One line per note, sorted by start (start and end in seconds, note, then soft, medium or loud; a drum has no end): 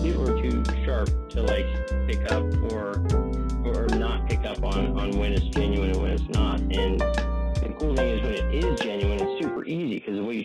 0.00 1.05 C2 loud
0.00 1.05 E3 soft
0.00 1.06 A3 soft
0.00 1.06 D4 medium
0.00 0.10 F4 soft
0.00 0.28 A4 medium
0.10 closed hi-hat soft
0.26 1.47 A4 medium
0.26 closed hi-hat medium
0.51 closed hi-hat soft
0.65 cross-stick medium
0.65 closed hi-hat medium
1.06 1.18 B1 soft
1.06 kick medium
1.06 closed hi-hat medium
1.31 1.82 B1 medium
1.31 closed hi-hat soft
1.43 1.49 B4 medium
1.48 2.32 C5 medium
1.48 closed hi-hat medium
1.74 cross-stick soft
1.88 2.25 C2 medium
1.88 closed hi-hat soft
2.13 closed hi-hat soft
2.29 2.65 E2 loud
2.29 3.07 D3 soft
2.29 3.08 G#3 soft
2.29 3.08 B3 soft
2.29 3.08 B4 medium
2.29 cross-stick medium
2.29 closed hi-hat medium
2.52 kick medium
2.52 closed hi-hat soft
2.70 2.81 F2 soft
2.70 closed hi-hat medium
2.94 3.13 F2 medium
2.94 closed hi-hat soft
3.05 3.11 G#4 medium
3.10 4.29 A1 medium
3.10 4.29 C3 soft
3.10 4.30 G3 soft
3.10 3.89 A4 medium
3.10 kick loud
3.10 closed hi-hat medium
3.14 4.30 B3 medium
3.33 closed hi-hat soft
3.50 closed hi-hat medium
3.74 closed hi-hat soft
3.86 3.92 F#4 medium
3.86 closed hi-hat medium
3.92 5.50 G4 medium
3.92 cross-stick loud
4.30 4.42 G1 soft
4.30 kick medium
4.30 closed hi-hat medium
4.55 5.06 G1 medium
4.55 closed hi-hat soft
4.72 5.10 C3 soft
4.72 5.11 G3 soft
4.72 5.11 B3 medium
4.72 closed hi-hat medium
4.99 cross-stick soft
5.12 5.49 A1 medium
5.12 closed hi-hat soft
5.37 kick medium
5.37 closed hi-hat soft
5.53 6.24 B1 loud
5.53 6.12 D#3 medium
5.53 6.12 G#3 soft
5.53 6.12 C#4 medium
5.53 cross-stick medium
5.53 closed hi-hat medium
5.76 closed hi-hat soft
5.94 closed hi-hat medium
6.18 closed hi-hat soft
6.34 7.53 A#1 loud
6.34 9.56 D3 medium
6.34 9.56 G3 soft
6.34 kick loud
6.34 closed hi-hat medium
6.38 9.56 C4 medium
6.58 closed hi-hat soft
6.74 6.99 A#4 medium
6.74 closed hi-hat medium
6.99 8.00 D5 loud
6.99 closed hi-hat soft
7.14 cross-stick loud
7.14 closed hi-hat medium
7.55 7.67 A1 soft
7.55 kick medium
7.55 closed hi-hat medium
7.80 8.30 A1 medium
7.80 closed hi-hat soft
7.97 8.64 C5 loud
7.97 closed hi-hat medium
8.23 cross-stick soft
8.37 8.73 A#1 medium
8.37 closed hi-hat soft
8.62 9.21 A#4 medium
8.62 closed hi-hat soft
8.77 cross-stick loud
8.77 closed hi-hat medium
9.01 kick medium
9.01 closed hi-hat soft
9.19 9.45 G4 medium
9.19 closed hi-hat medium
9.43 9.56 F4 medium
9.43 closed hi-hat soft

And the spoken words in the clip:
people are too sharp to like pick up or or not pick up on on when it's genuine and when it's not. And the cool thing is when it is genuine, it's super easy because the way you